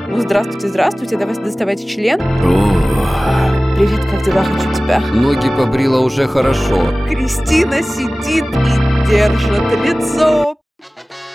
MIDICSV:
0, 0, Header, 1, 4, 480
1, 0, Start_track
1, 0, Key_signature, -1, "major"
1, 0, Tempo, 703400
1, 59, Time_signature, 6, 3, 24, 8
1, 7126, End_track
2, 0, Start_track
2, 0, Title_t, "Tonewheel organ"
2, 0, Program_c, 0, 16
2, 0, Note_on_c, 0, 65, 78
2, 56, Note_on_c, 0, 52, 49
2, 58, Note_on_c, 0, 58, 47
2, 62, Note_on_c, 0, 55, 48
2, 67, Note_on_c, 0, 62, 55
2, 71, Note_on_c, 0, 64, 70
2, 87, Note_off_c, 0, 65, 0
2, 377, Note_off_c, 0, 52, 0
2, 381, Note_off_c, 0, 58, 0
2, 383, Note_off_c, 0, 62, 0
2, 995, Note_off_c, 0, 55, 0
2, 1000, Note_off_c, 0, 64, 0
2, 1493, Note_on_c, 0, 55, 55
2, 1499, Note_on_c, 0, 57, 57
2, 1501, Note_on_c, 0, 60, 62
2, 1505, Note_on_c, 0, 65, 80
2, 1506, Note_on_c, 0, 76, 61
2, 1957, Note_off_c, 0, 65, 0
2, 1965, Note_on_c, 0, 67, 74
2, 2195, Note_off_c, 0, 60, 0
2, 2199, Note_off_c, 0, 57, 0
2, 2217, Note_off_c, 0, 55, 0
2, 2221, Note_off_c, 0, 67, 0
2, 2223, Note_on_c, 0, 69, 84
2, 2225, Note_on_c, 0, 55, 48
2, 2227, Note_on_c, 0, 57, 42
2, 2234, Note_on_c, 0, 60, 63
2, 2440, Note_off_c, 0, 55, 0
2, 2441, Note_off_c, 0, 57, 0
2, 2674, Note_on_c, 0, 72, 95
2, 2718, Note_off_c, 0, 69, 0
2, 2918, Note_off_c, 0, 76, 0
2, 2921, Note_off_c, 0, 60, 0
2, 2927, Note_on_c, 0, 74, 98
2, 2934, Note_on_c, 0, 54, 59
2, 2936, Note_off_c, 0, 72, 0
2, 2939, Note_on_c, 0, 64, 63
2, 2940, Note_on_c, 0, 60, 49
2, 2943, Note_on_c, 0, 66, 71
2, 2943, Note_on_c, 0, 69, 70
2, 3258, Note_off_c, 0, 54, 0
2, 3260, Note_off_c, 0, 64, 0
2, 3261, Note_off_c, 0, 60, 0
2, 3868, Note_off_c, 0, 74, 0
2, 3876, Note_off_c, 0, 66, 0
2, 3876, Note_off_c, 0, 69, 0
2, 3898, Note_on_c, 0, 54, 48
2, 3901, Note_on_c, 0, 64, 49
2, 3904, Note_on_c, 0, 60, 43
2, 4116, Note_off_c, 0, 54, 0
2, 4118, Note_off_c, 0, 64, 0
2, 4120, Note_off_c, 0, 60, 0
2, 4378, Note_on_c, 0, 69, 61
2, 4381, Note_on_c, 0, 58, 62
2, 4384, Note_on_c, 0, 65, 67
2, 4385, Note_on_c, 0, 62, 59
2, 4393, Note_on_c, 0, 67, 88
2, 4699, Note_off_c, 0, 69, 0
2, 4702, Note_off_c, 0, 65, 0
2, 4840, Note_off_c, 0, 67, 0
2, 4873, Note_on_c, 0, 69, 74
2, 5075, Note_off_c, 0, 58, 0
2, 5076, Note_off_c, 0, 62, 0
2, 5103, Note_on_c, 0, 62, 62
2, 5106, Note_on_c, 0, 65, 65
2, 5107, Note_on_c, 0, 70, 90
2, 5115, Note_off_c, 0, 69, 0
2, 5592, Note_on_c, 0, 74, 91
2, 5598, Note_off_c, 0, 70, 0
2, 5794, Note_off_c, 0, 62, 0
2, 5795, Note_off_c, 0, 65, 0
2, 5818, Note_on_c, 0, 58, 56
2, 5829, Note_on_c, 0, 76, 96
2, 5830, Note_on_c, 0, 62, 51
2, 5832, Note_on_c, 0, 72, 72
2, 5833, Note_off_c, 0, 74, 0
2, 5833, Note_on_c, 0, 64, 62
2, 5833, Note_on_c, 0, 67, 77
2, 6755, Note_off_c, 0, 76, 0
2, 6757, Note_off_c, 0, 67, 0
2, 6757, Note_off_c, 0, 72, 0
2, 7126, Note_off_c, 0, 58, 0
2, 7126, Note_off_c, 0, 62, 0
2, 7126, Note_off_c, 0, 64, 0
2, 7126, End_track
3, 0, Start_track
3, 0, Title_t, "Tine electric piano"
3, 0, Program_c, 1, 4
3, 0, Control_c, 1, 64, 127
3, 0, Note_on_c, 1, 58, 56
3, 0, Note_on_c, 1, 62, 53
3, 0, Note_on_c, 1, 65, 52
3, 0, Note_on_c, 1, 69, 64
3, 49, Note_off_c, 1, 58, 0
3, 49, Note_on_c, 1, 58, 54
3, 56, Note_on_c, 1, 60, 55
3, 58, Note_on_c, 1, 64, 51
3, 59, Note_on_c, 1, 48, 49
3, 61, Note_on_c, 1, 67, 66
3, 67, Control_c, 1, 64, 0
3, 70, Note_off_c, 1, 69, 0
3, 72, Note_off_c, 1, 62, 0
3, 73, Note_off_c, 1, 65, 0
3, 172, Control_c, 1, 64, 127
3, 617, Note_off_c, 1, 58, 0
3, 621, Note_off_c, 1, 60, 0
3, 622, Note_off_c, 1, 64, 0
3, 623, Note_off_c, 1, 67, 0
3, 753, Note_off_c, 1, 48, 0
3, 773, Note_on_c, 1, 58, 60
3, 777, Note_on_c, 1, 60, 59
3, 780, Note_on_c, 1, 64, 59
3, 787, Note_on_c, 1, 70, 72
3, 1340, Note_off_c, 1, 58, 0
3, 1342, Note_off_c, 1, 60, 0
3, 1343, Note_off_c, 1, 64, 0
3, 1347, Note_off_c, 1, 70, 0
3, 1494, Note_on_c, 1, 60, 67
3, 1498, Note_on_c, 1, 64, 58
3, 1500, Note_on_c, 1, 65, 62
3, 1506, Note_on_c, 1, 69, 72
3, 1511, Control_c, 1, 64, 0
3, 1637, Control_c, 1, 64, 127
3, 2060, Note_off_c, 1, 60, 0
3, 2062, Note_off_c, 1, 64, 0
3, 2063, Note_off_c, 1, 65, 0
3, 2067, Note_off_c, 1, 69, 0
3, 2220, Note_on_c, 1, 60, 64
3, 2223, Note_on_c, 1, 64, 60
3, 2226, Note_on_c, 1, 65, 60
3, 2230, Note_on_c, 1, 67, 57
3, 2271, Note_off_c, 1, 67, 0
3, 2273, Note_on_c, 1, 69, 71
3, 2784, Note_off_c, 1, 60, 0
3, 2785, Note_off_c, 1, 64, 0
3, 2787, Note_off_c, 1, 65, 0
3, 2810, Note_off_c, 1, 69, 0
3, 2936, Note_on_c, 1, 60, 64
3, 2942, Note_on_c, 1, 62, 57
3, 2943, Note_on_c, 1, 66, 61
3, 2946, Note_on_c, 1, 50, 52
3, 2950, Note_on_c, 1, 69, 76
3, 2952, Control_c, 1, 64, 0
3, 3064, Control_c, 1, 64, 127
3, 3501, Note_off_c, 1, 60, 0
3, 3505, Note_off_c, 1, 62, 0
3, 3505, Note_off_c, 1, 66, 0
3, 3509, Note_off_c, 1, 69, 0
3, 3637, Note_off_c, 1, 50, 0
3, 3658, Note_on_c, 1, 60, 75
3, 3663, Note_on_c, 1, 62, 69
3, 3663, Note_on_c, 1, 66, 74
3, 3671, Note_on_c, 1, 69, 84
3, 4222, Note_off_c, 1, 60, 0
3, 4225, Note_off_c, 1, 62, 0
3, 4225, Note_off_c, 1, 66, 0
3, 4229, Note_off_c, 1, 69, 0
3, 4367, Note_on_c, 1, 57, 54
3, 4372, Note_on_c, 1, 43, 57
3, 4374, Note_on_c, 1, 62, 61
3, 4376, Note_on_c, 1, 65, 60
3, 4380, Note_on_c, 1, 67, 74
3, 4392, Control_c, 1, 64, 0
3, 4414, Note_on_c, 1, 58, 69
3, 4419, Note_off_c, 1, 57, 0
3, 4509, Control_c, 1, 64, 127
3, 4940, Note_off_c, 1, 62, 0
3, 4941, Note_off_c, 1, 65, 0
3, 4943, Note_off_c, 1, 67, 0
3, 4960, Note_off_c, 1, 58, 0
3, 5069, Note_off_c, 1, 43, 0
3, 5097, Note_on_c, 1, 58, 62
3, 5102, Note_on_c, 1, 62, 58
3, 5105, Note_on_c, 1, 65, 58
3, 5112, Note_on_c, 1, 69, 71
3, 5661, Note_off_c, 1, 58, 0
3, 5663, Note_off_c, 1, 62, 0
3, 5664, Note_off_c, 1, 65, 0
3, 5668, Note_off_c, 1, 69, 0
3, 5818, Note_on_c, 1, 58, 68
3, 5819, Note_on_c, 1, 60, 67
3, 5821, Note_on_c, 1, 48, 56
3, 5824, Note_on_c, 1, 64, 65
3, 5828, Note_on_c, 1, 67, 80
3, 5829, Control_c, 1, 64, 0
3, 5967, Control_c, 1, 64, 127
3, 6380, Note_off_c, 1, 58, 0
3, 6381, Note_off_c, 1, 60, 0
3, 6383, Note_off_c, 1, 64, 0
3, 6385, Note_off_c, 1, 67, 0
3, 6512, Note_off_c, 1, 48, 0
3, 6535, Note_on_c, 1, 58, 73
3, 6540, Note_on_c, 1, 60, 67
3, 6543, Note_on_c, 1, 64, 72
3, 6546, Note_on_c, 1, 69, 83
3, 7098, Note_off_c, 1, 58, 0
3, 7100, Note_off_c, 1, 60, 0
3, 7102, Note_off_c, 1, 64, 0
3, 7103, Note_off_c, 1, 69, 0
3, 7126, End_track
4, 0, Start_track
4, 0, Title_t, "Upright bass"
4, 0, Program_c, 2, 32
4, 1500, Note_on_c, 2, 29, 98
4, 2195, Note_off_c, 2, 29, 0
4, 2226, Note_on_c, 2, 36, 87
4, 2918, Note_off_c, 2, 36, 0
4, 2943, Note_on_c, 2, 38, 109
4, 3636, Note_off_c, 2, 38, 0
4, 3667, Note_on_c, 2, 33, 83
4, 4357, Note_off_c, 2, 33, 0
4, 4380, Note_on_c, 2, 31, 110
4, 5073, Note_off_c, 2, 31, 0
4, 5100, Note_on_c, 2, 38, 93
4, 5792, Note_off_c, 2, 38, 0
4, 5821, Note_on_c, 2, 36, 111
4, 6512, Note_off_c, 2, 36, 0
4, 6540, Note_on_c, 2, 31, 91
4, 7126, Note_off_c, 2, 31, 0
4, 7126, End_track
0, 0, End_of_file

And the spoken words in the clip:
Ну, здравствуйте, здравствуйте, давай доставайте член. О, Привет, как дела? Хочу тебя. ноги побрила уже хорошо. Кристина сидит и держит лицо.